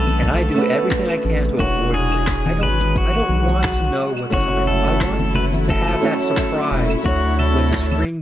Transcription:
Already playing: analog synth bass B1, nylon-string guitar A3 C#4 D4 F#4 B4, string section A3 B3, pedal steel guitar A4
0.07 high conga, claves, shaker
0.23 kick, shaker
0.42 shaker
0.55 nylon-string guitar A3 C#4 D4 F#4, claves
0.59 nylon-string guitar B4
0.76 shaker
0.91 kick, clap, shaker
1.10 claves, shaker
1.25 analog synth bass A1
1.44 shaker
1.57 analog synth bass E1, string section F#3 G#3, nylon-string guitar G#3 D4 E4 F#4, pedal steel guitar F#4, kick, claves, shaker
1.62 nylon-string guitar C#5
1.78 shaker
1.92 pedal steel guitar G#4, low conga
2.12 claves, shaker
2.27 kick, clap, shaker
2.46 high conga, shaker
2.61 analog synth bass G#1, pedal steel guitar B4, low conga, claves
2.80 high conga, shaker
2.96 pedal steel guitar F#4, kick, shaker
3.13 claves, shaker
3.29 analog synth bass B1, high conga
3.48 high conga, shaker
3.63 kick, clap, claves, shaker
3.83 shaker
4.17 claves, shaker
4.30 analog synth bass F#1, string section F#3 A3 E4, nylon-string guitar A3 C#4 E4 F#4, pedal steel guitar F#4, kick, claves, shaker
4.34 nylon-string guitar C#5
4.52 shaker
4.66 pedal steel guitar A4, low conga
4.85 claves, shaker
5.01 kick, clap, shaker
5.19 high conga, shaker
5.35 pedal steel guitar B4, low conga, claves
5.53 high conga, shaker
5.69 pedal steel guitar A4, kick, shaker
5.88 claves, shaker
6.01 nylon-string guitar A3 C#4 E4 F#4
6.05 nylon-string guitar C#5
6.22 shaker
6.37 kick, clap, claves, shaker
6.56 shaker
6.71 analog synth bass E1
6.90 claves, shaker
7.03 analog synth bass D2, string section D3 C#5, nylon-string guitar A3 D4 E4 F#4, pedal steel guitar F#4, kick, shaker
7.07 nylon-string guitar C#5
7.24 shaker
7.39 pedal steel guitar A4, low conga, claves
7.58 shaker
7.73 kick, clap, shaker
7.91 high conga, claves, shaker

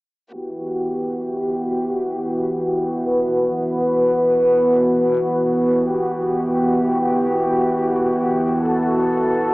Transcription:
0.33 string section E3 B3 F#4 G4, closed hi-hat
0.50 closed hi-hat
0.68 closed hi-hat
0.85 closed hi-hat
1.02 closed hi-hat
1.20 closed hi-hat
1.37 closed hi-hat
1.54 closed hi-hat
1.72 closed hi-hat
1.89 closed hi-hat
2.06 closed hi-hat
2.24 closed hi-hat
2.41 closed hi-hat
2.58 closed hi-hat
2.76 closed hi-hat
2.93 closed hi-hat
3.10 string section B4, closed hi-hat
3.28 closed hi-hat
3.45 closed hi-hat
3.62 closed hi-hat
3.80 closed hi-hat
3.97 closed hi-hat
4.14 closed hi-hat
4.32 closed hi-hat
4.49 closed hi-hat
4.66 closed hi-hat
4.84 closed hi-hat
5.01 closed hi-hat
5.18 closed hi-hat
5.36 closed hi-hat
5.53 closed hi-hat
5.71 closed hi-hat
5.88 string section G4, closed hi-hat
6.05 closed hi-hat
6.23 closed hi-hat
6.40 closed hi-hat
6.57 closed hi-hat
6.75 closed hi-hat
6.92 closed hi-hat
7.09 closed hi-hat
7.27 closed hi-hat
7.44 closed hi-hat
7.61 closed hi-hat
7.79 closed hi-hat
7.96 closed hi-hat
8.13 closed hi-hat
8.31 closed hi-hat
8.48 closed hi-hat
8.65 string section A4, closed hi-hat
8.83 closed hi-hat
9.00 closed hi-hat
9.17 closed hi-hat
9.35 closed hi-hat

